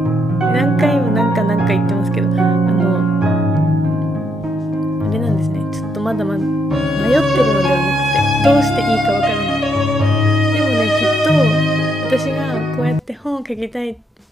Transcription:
<<
  \new Staff \with { instrumentName = "Violin" } { \time 4/4 \key des \major \tempo 4 = 76 r1 | r1 | des''4 aes''4 f''4 ees''8 des''8 | ees''2.~ ees''8 r8 | }
  \new Staff \with { instrumentName = "Harp" } { \time 4/4 \key des \major << { <bes' des'' bes''>8 <ges' ges''>8 <aes' f'' aes''>8 <bes' bes''>8 <aes' f'' aes''>4 <ges' ges''>8 <f' f''>8 | <aes' ees'' aes''>1~ | <aes' ees'' aes''>1 | r1 | } \\ { \tuplet 3/2 { <bes, aes'>8 f8 des'8 f8 bes8 des'8 bes,8 f8 des'8 f8 bes8 des'8 } | \tuplet 3/2 { aes,8 ees8 c'8 aes8 ees'8 c'8 aes,8 ees8 c'8 aes8 ees'8 c'8 } | \tuplet 3/2 { des,8 f'8 ges'8 f'8 des'8 aes,8 aes8 f'8 ges'8 f'8 des'8 aes,8 } | \tuplet 3/2 { aes,8 aes'8 bes'8 aes'8 ges'8 ees8 c'8 aes'8 bes'8 aes'8 ges'8 ees8 } | } >> }
>>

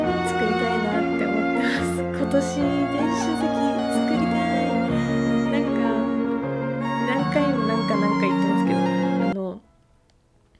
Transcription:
<<
  \new Staff \with { instrumentName = "Violin" } { \time 3/4 \key bes \minor \tempo 4 = 79 ges''4 f''4. ges''8 | f''8 bes''16 ges''16 aes''8 ges''8 f''4 | ees''4 des''4 r8 bes''8 | ges''8 des'''8 c'''8 bes''8 aes''16 bes''16 aes''16 f''16 | }
  \new Staff \with { instrumentName = "Viola" } { \time 3/4 \key bes \minor ges''4 f''4. r8 | des''4 ees''4 des''8 c''8 | bes'4 aes'8 bes'8 c''8 des''8~ | des''4 bes'4 c''4 | }
  \new Staff \with { instrumentName = "Cello" } { \time 3/4 \key bes \minor ges'4 f'4. r8 | bes2.~ | bes2. | ges2. | }
  \new Staff \with { instrumentName = "Grand piano" } { \time 3/4 \key bes \minor f,16 bes'16 bes16 bes'16 des'16 bes16 des'16 bes'16 f,16 c''16 a16 c''16 | bes,,16 des'16 bes16 bes'16 des'16 bes'16 des'16 bes16 f,16 bes'16 des'16 bes'16 | des,16 des'16 bes16 bes'16 des'16 bes'16 des'16 bes16 des16 bes'16 des'16 bes'16 | ees,16 des'16 bes16 bes'16 des'16 bes'16 des'16 bes16 bes,16 bes'16 des'16 bes'16 | }
>>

